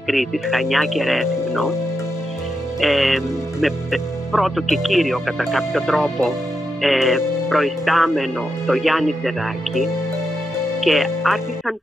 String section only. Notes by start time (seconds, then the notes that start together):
0.06 C3 A3 E4
2.38 B2 B3
4.69 D3 B3 F4
7.01 E3 C4 A4
7.79 B3 G#4
9.35 C4 A4